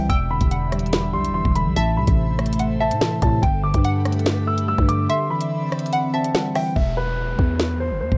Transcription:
0.00 0.11 D3 medium
0.00 0.12 E3 medium
0.00 0.12 G3 medium
0.00 0.12 C4 medium
0.09 0.40 E1 loud
0.09 1.14 E2 medium
0.09 1.75 E3 medium
0.09 1.75 D4 medium
0.09 1.75 G4 medium
0.09 3.40 E5 loud
0.09 0.49 G5 loud
0.09 0.26 E6 medium
0.09 kick loud
0.09 closed hi-hat medium
0.31 1.35 D3 medium
0.31 1.10 B5 medium
0.41 1.15 E1 loud
0.41 kick loud
0.41 closed hi-hat medium
0.51 0.91 F#5 medium
0.51 closed hi-hat medium
0.72 1.13 G3 medium
0.72 cross-stick medium
0.72 closed hi-hat medium
0.79 closed hi-hat medium
0.86 closed hi-hat medium
0.93 snare loud
0.93 closed hi-hat medium
1.13 1.31 B1 loud
1.13 1.76 G3 medium
1.13 1.31 C6 medium
1.25 closed hi-hat medium
1.29 1.44 E1 loud
1.34 1.77 E3 medium
1.34 1.51 C6 medium
1.45 1.67 E1 loud
1.45 kick loud
1.55 1.76 D3 medium
1.55 1.72 B5 medium
1.55 closed hi-hat medium
1.66 1.76 B1 loud
1.76 1.99 A1 loud
1.76 2.81 A2 medium
1.76 3.41 A3 medium
1.76 5.06 A4 medium
1.76 3.41 C5 medium
1.76 2.16 E5 loud
1.76 1.93 A5 medium
1.76 closed hi-hat medium
1.97 2.07 C2 loud
1.97 3.02 C3 medium
1.97 2.56 B5 medium
2.07 2.92 A1 loud
2.07 kick medium
2.07 closed hi-hat medium
2.39 2.80 A3 medium
2.39 cross-stick medium
2.39 closed hi-hat soft
2.46 closed hi-hat medium
2.53 closed hi-hat medium
2.59 2.79 F#5 medium
2.59 closed hi-hat medium
2.80 3.43 A3 medium
2.80 3.00 E5 medium
2.80 3.20 A5 medium
2.91 3.21 A2 loud
2.91 closed hi-hat medium
3.01 3.43 E3 medium
3.01 snare loud
3.22 3.42 A2 loud
3.22 3.43 C3 medium
3.22 3.39 A5 medium
3.22 kick loud
3.22 closed hi-hat medium
3.42 3.73 G1 loud
3.42 4.48 G2 medium
3.42 5.08 G3 medium
3.42 6.73 G4 medium
3.42 5.08 B4 loud
3.42 3.60 G5 medium
3.42 3.82 G5 loud
3.42 kick loud
3.42 closed hi-hat medium
3.63 4.68 D3 medium
3.63 4.43 D6 medium
3.74 4.74 G2 loud
3.74 kick loud
3.74 closed hi-hat medium
3.85 4.24 F#5 medium
3.85 closed hi-hat medium
4.05 4.45 A3 medium
4.05 cross-stick medium
4.05 closed hi-hat medium
4.12 closed hi-hat medium
4.19 closed hi-hat medium
4.26 snare loud
4.26 closed hi-hat medium
4.47 5.09 A3 medium
4.47 4.64 E6 medium
4.58 closed hi-hat medium
4.68 5.10 G3 medium
4.68 4.85 E6 medium
4.78 5.08 G2 loud
4.78 kick loud
4.89 5.08 D3 medium
4.89 5.06 D6 medium
4.89 closed hi-hat medium
5.09 6.14 D3 loud
5.09 6.75 C4 medium
5.09 6.75 D5 medium
5.09 6.75 E5 loud
5.09 5.49 E5 loud
5.09 5.26 C6 medium
5.09 closed hi-hat medium
5.30 6.35 E3 medium
5.30 6.10 B5 medium
5.41 closed hi-hat medium
5.72 6.13 C4 medium
5.72 cross-stick medium
5.72 closed hi-hat soft
5.79 closed hi-hat medium
5.86 closed hi-hat medium
5.93 6.13 F#5 loud
5.93 closed hi-hat medium
6.14 6.76 C4 medium
6.14 6.34 E5 medium
6.14 6.53 A5 medium
6.24 closed hi-hat medium
6.35 6.76 G3 medium
6.35 6.55 F#5 medium
6.35 snare loud
6.55 6.77 E3 medium
6.55 6.75 E5 medium
6.55 6.72 G5 medium
6.55 cross-stick medium
6.55 open hi-hat medium
6.76 7.36 E1 loud
6.76 6.93 E5 medium
6.76 kick loud
6.76 downlifter medium
6.97 7.76 B4 medium
7.39 7.92 E2 loud
7.39 kick medium
7.60 snare loud
7.80 7.97 C5 medium
7.91 8.03 G1 loud
8.01 8.11 E2 loud
8.01 8.17 C5 medium
8.12 8.17 E1 loud
8.12 kick loud

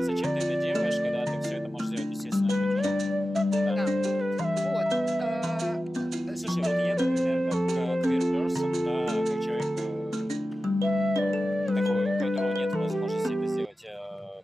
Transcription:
0.00 0.40 F4 medium
0.00 0.11 B4 loud
0.09 0.27 A4 medium
0.24 0.59 D3 medium
0.24 1.63 D5 loud
0.24 maracas medium
0.41 0.93 F4 medium
0.41 maracas medium
0.75 1.10 A3 medium
0.75 1.28 A4 medium
0.75 maracas medium
0.91 maracas medium
1.27 1.62 D3 medium
1.27 maracas medium
1.44 1.97 E4 medium
1.44 maracas medium
1.79 2.14 A3 medium
1.79 maracas medium
1.97 2.49 D4 medium
1.97 maracas medium
2.32 2.66 G3 medium
2.32 maracas medium
2.49 2.84 B4 medium
2.49 3.01 B4 medium
2.49 maracas medium
2.82 3.18 D4 medium
2.82 3.17 D5 loud
2.82 3.36 D5 medium
2.82 maracas medium
3.00 maracas medium
3.35 3.70 G3 medium
3.35 3.41 E5 loud
3.35 maracas medium
3.52 4.05 A4 medium
3.52 3.71 D5 medium
3.52 maracas medium
3.70 4.22 C5 loud
3.87 4.22 D4 medium
3.87 maracas medium
4.04 4.56 G4 medium
4.04 maracas medium
4.21 4.41 B4 medium
4.38 4.74 E3 medium
4.38 4.45 F5 medium
4.38 maracas medium
4.44 5.78 E5 loud
4.57 5.09 G4 medium
4.57 maracas medium
4.90 5.26 B3 medium
4.90 5.43 B4 medium
4.90 maracas medium
5.07 maracas medium
5.43 5.78 E3 medium
5.43 maracas medium
5.59 6.13 F4 medium
5.59 maracas medium
5.95 6.30 B3 medium
5.95 maracas medium
6.12 6.65 E4 medium
6.12 maracas medium
6.47 6.82 F3 medium
6.47 maracas medium
6.62 7.17 A4 medium
6.62 6.68 E5 loud
6.62 maracas medium
6.67 6.99 D5 loud
6.97 7.34 C4 medium
6.97 7.55 C5 loud
6.97 7.51 C5 medium
6.97 maracas medium
7.17 maracas medium
7.51 7.86 F3 medium
7.51 7.87 A4 medium
7.51 maracas medium
7.68 8.21 G4 medium
7.68 maracas medium
7.87 8.06 C5 medium
8.03 8.38 C4 medium
8.03 8.56 A4 medium
8.03 maracas medium
8.21 8.72 F4 medium
8.21 maracas medium
8.55 8.90 D3 medium
8.55 10.26 A4 medium
8.55 maracas medium
8.73 9.25 F4 medium
8.73 maracas medium
9.07 9.42 A3 medium
9.07 9.60 A4 medium
9.07 maracas medium
9.26 maracas medium
9.60 9.94 D3 medium
9.60 maracas medium
9.77 10.30 E4 medium
9.77 maracas medium
10.13 10.47 A3 medium
10.13 maracas medium
10.30 10.82 D4 medium
10.30 maracas medium
10.64 10.99 G3 medium
10.81 11.15 B4 medium
10.81 11.20 E5 loud
11.16 11.51 D4 medium
11.16 11.68 B4 medium
11.16 11.73 D5 medium
11.33 11.86 A4 medium
11.68 12.03 G3 medium
11.68 12.07 B4 medium
11.86 12.38 B4 medium
12.06 12.25 D5 medium
12.20 12.55 D4 medium
12.20 12.38 B4 medium
12.38 12.77 B4 medium
12.38 12.90 E5 medium
12.56 12.91 B4 medium
12.73 13.08 E3 medium
12.73 12.92 A4 medium
12.90 13.24 G4 medium
12.90 13.10 G4 medium
13.09 13.29 A4 medium
13.25 13.60 B3 medium
13.25 13.66 G4 medium

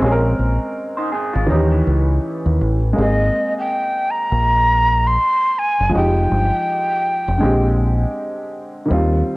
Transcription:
0.00 0.32 A#1 loud
0.00 1.44 G#3 medium
0.00 1.46 C4 medium
0.00 1.47 C#4 medium
0.05 0.11 G#4 medium
0.12 1.52 A#4 medium
0.39 0.57 A#1 medium
0.97 1.12 D#4 medium
0.97 1.11 C5 medium
1.12 1.33 C4 medium
1.12 1.33 G#4 medium
1.33 1.47 G#1 medium
1.33 1.48 G#3 medium
1.33 1.48 F4 medium
1.47 1.81 D#2 medium
1.47 2.93 E3 medium
1.47 1.70 G3 medium
1.47 2.94 C#4 medium
1.47 1.70 D#4 medium
1.52 2.96 D#4 medium
1.52 2.97 G4 medium
1.71 2.79 E3 medium
1.71 2.78 C#4 medium
1.87 2.18 C#2 medium
2.46 2.58 D#2 medium
2.61 2.92 A1 medium
2.93 5.87 G#3 medium
2.93 5.88 A#3 medium
2.98 3.29 G#1 loud
2.98 5.90 C4 medium
2.98 5.91 G#4 medium
2.98 3.54 D#5 medium
3.59 4.12 G5 medium
4.11 5.09 A#5 loud
4.32 5.16 A#1 medium
5.07 5.60 C6 loud
5.59 5.95 G#5 loud
5.80 5.92 F#1 medium
5.89 7.37 F3 medium
5.89 7.38 G#3 medium
5.94 6.25 F1 loud
5.94 7.39 D#4 medium
5.94 7.41 G4 medium
5.94 8.13 G5 loud
6.32 6.50 G1 medium
7.28 7.40 F1 loud
7.38 8.85 D3 medium
7.38 8.86 G#3 medium
7.42 8.04 A#1 loud
7.42 8.88 C4 medium
7.42 8.89 G4 medium
8.86 9.36 D#3 medium
8.86 9.36 G3 medium
8.91 9.21 D#2 loud
8.91 9.36 C4 medium
8.91 9.36 F4 medium

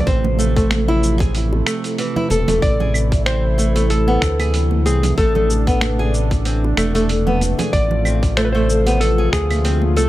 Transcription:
0.00 7.69 C3 medium
0.00 2.58 F3 medium
0.00 2.59 A3 medium
0.00 0.07 D5 medium
0.07 1.63 A1 loud
0.07 0.24 C4 medium
0.07 1.31 C5 medium
0.07 kick loud
0.07 open hi-hat medium
0.07 shaker soft
0.24 high conga medium
0.24 low conga medium
0.39 0.55 A3 loud
0.39 shaker medium
0.56 0.70 A3 loud
0.56 kick loud
0.56 open hi-hat soft
0.56 shaker soft
0.71 finger snap medium
0.71 open hi-hat medium
0.71 high conga medium
0.71 shaker soft
0.88 1.19 E4 loud
1.03 shaker medium
1.19 1.34 G#4 medium
1.19 kick loud
1.19 open hi-hat soft
1.19 high bongo soft
1.19 shaker soft
1.35 open hi-hat medium
1.35 shaker soft
1.53 high bongo medium
1.67 1.83 A3 medium
1.67 finger snap medium
1.67 open hi-hat medium
1.67 claves medium
1.67 shaker medium
1.84 open hi-hat soft
1.84 shaker soft
1.98 2.14 E3 medium
1.98 open hi-hat medium
1.98 shaker soft
2.16 2.30 E4 loud
2.16 low conga medium
2.30 2.45 E1 medium
2.30 2.47 A4 medium
2.30 open hi-hat soft
2.30 high conga medium
2.30 shaker medium
2.48 2.60 E1 medium
2.48 2.61 A3 medium
2.48 open hi-hat soft
2.48 high bongo medium
2.48 low conga loud
2.48 shaker soft
2.62 4.19 A1 loud
2.62 7.69 E3 medium
2.62 10.09 A3 medium
2.62 5.15 E4 loud
2.62 3.26 D5 loud
2.62 kick loud
2.62 open hi-hat medium
2.62 shaker soft
2.80 2.94 G#4 medium
2.80 low conga medium
2.94 claves medium
2.94 shaker medium
3.12 kick loud
3.12 open hi-hat soft
3.12 shaker soft
3.26 3.43 C4 medium
3.26 3.86 C5 medium
3.26 finger snap medium
3.26 open hi-hat medium
3.26 shaker soft
3.58 3.74 A3 medium
3.58 shaker medium
3.76 3.89 A3 medium
3.76 open hi-hat soft
3.76 high bongo medium
3.76 shaker soft
3.90 4.86 A4 medium
3.90 open hi-hat medium
3.90 shaker soft
4.08 4.21 B3 loud
4.22 4.87 D2 loud
4.22 finger snap medium
4.22 kick loud
4.22 open hi-hat medium
4.22 shaker medium
4.40 4.53 G#4 medium
4.40 open hi-hat soft
4.40 high conga medium
4.40 claves medium
4.40 shaker soft
4.54 open hi-hat medium
4.54 shaker soft
4.71 high conga medium
4.86 5.13 C2 loud
4.86 5.02 C4 medium
4.86 5.17 G#4 medium
4.86 open hi-hat soft
4.86 high bongo soft
4.86 shaker medium
5.03 open hi-hat soft
5.03 low conga loud
5.03 shaker soft
5.18 6.74 A1 loud
5.18 5.34 A3 loud
5.18 7.71 D4 medium
5.18 6.41 A4 medium
5.18 kick loud
5.18 open hi-hat medium
5.18 shaker soft
5.35 5.49 A3 loud
5.35 high conga medium
5.35 low conga medium
5.50 shaker medium
5.67 5.81 B3 loud
5.67 kick loud
5.67 open hi-hat soft
5.67 shaker soft
5.81 finger snap medium
5.81 open hi-hat medium
5.81 high conga medium
5.81 shaker soft
5.99 6.13 G#4 medium
6.14 shaker medium
6.31 kick loud
6.31 open hi-hat soft
6.31 high bongo medium
6.31 shaker soft
6.45 6.62 C4 medium
6.45 open hi-hat medium
6.45 shaker soft
6.64 high bongo soft
6.77 7.54 E1 medium
6.77 6.94 A3 medium
6.77 finger snap medium
6.77 open hi-hat medium
6.77 claves medium
6.77 shaker medium
6.95 7.08 A3 loud
6.95 open hi-hat soft
6.95 shaker soft
7.09 open hi-hat medium
7.09 shaker soft
7.27 7.40 B3 loud
7.27 low conga loud
7.41 open hi-hat soft
7.41 high conga medium
7.41 shaker medium
7.59 7.72 G#4 medium
7.59 open hi-hat soft
7.59 high bongo medium
7.59 low conga medium
7.59 shaker soft
7.73 9.29 A1 loud
7.73 10.09 C3 medium
7.73 10.09 F3 medium
7.73 10.09 F4 loud
7.73 8.37 D5 loud
7.73 kick loud
7.73 open hi-hat medium
7.73 shaker soft
7.91 low conga medium
8.05 8.22 C4 medium
8.05 claves medium
8.05 shaker medium
8.23 kick loud
8.23 open hi-hat soft
8.23 shaker soft
8.37 8.53 A3 loud
8.37 8.44 C5 loud
8.37 finger snap medium
8.37 open hi-hat medium
8.37 shaker soft
8.45 8.52 B4 medium
8.53 8.68 A3 loud
8.53 8.97 C5 loud
8.70 shaker medium
8.86 9.00 B3 loud
8.86 open hi-hat soft
8.86 high bongo medium
8.86 shaker soft
9.01 9.32 A4 loud
9.01 open hi-hat medium
9.01 shaker soft
9.18 9.32 G#4 medium
9.33 9.98 D2 loud
9.33 9.96 G#4 medium
9.33 finger snap medium
9.33 kick medium
9.33 open hi-hat medium
9.33 shaker medium
9.51 open hi-hat soft
9.51 high conga medium
9.51 claves medium
9.51 shaker soft
9.64 9.81 C4 medium
9.64 open hi-hat medium
9.64 shaker soft
9.82 high conga medium
9.96 10.09 C2 loud
9.96 10.09 A3 loud
9.96 10.09 A4 loud
9.96 open hi-hat soft
9.96 high bongo soft
9.96 shaker medium

